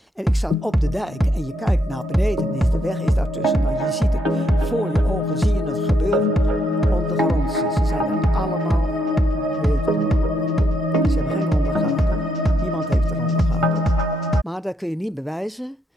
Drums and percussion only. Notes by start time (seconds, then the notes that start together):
0.27 kick
0.40 cabasa
0.63 cabasa
0.74 kick
1.10 cabasa
1.21 kick
1.33 cabasa
1.57 cabasa
1.67 kick
1.80 cabasa
2.04 cabasa
2.14 kick
2.27 cabasa
2.51 cabasa
2.61 kick, cabasa
2.97 cabasa
3.08 kick, cabasa
3.21 cabasa
3.44 cabasa
3.55 kick, cabasa
3.68 cabasa
3.91 cabasa
4.02 kick, cabasa
4.15 cabasa
4.38 cabasa
4.49 kick, cabasa
4.85 cabasa
4.96 kick, cabasa
5.09 cabasa
5.32 cabasa
5.42 kick, cabasa
5.55 cabasa
5.79 cabasa
5.89 kick, cabasa
6.02 cabasa
6.26 cabasa
6.36 kick, cabasa
6.73 cabasa
6.83 kick, cabasa
6.96 cabasa
7.19 cabasa
7.30 kick, cabasa
7.43 cabasa
7.66 cabasa
7.77 kick, cabasa
7.90 cabasa
8.13 cabasa
8.24 kick, cabasa
8.60 cabasa
8.71 kick, cabasa
8.83 cabasa
9.07 cabasa
9.17 kick, cabasa
9.30 cabasa
9.54 cabasa
9.64 kick, cabasa
9.77 cabasa
10.01 cabasa
10.11 kick, cabasa
10.48 cabasa
10.58 kick, cabasa
10.71 cabasa
10.94 cabasa
11.05 kick, cabasa
11.18 cabasa
11.41 cabasa
11.52 kick, cabasa
11.65 cabasa
11.88 cabasa
11.99 kick, cabasa
12.35 cabasa
12.46 kick, cabasa
12.58 cabasa
12.82 cabasa
12.92 kick, cabasa
13.05 cabasa
13.29 cabasa
13.39 kick, cabasa
13.52 cabasa
13.76 cabasa
13.86 kick, cabasa
13.99 cabasa
14.22 cabasa
14.33 kick, cabasa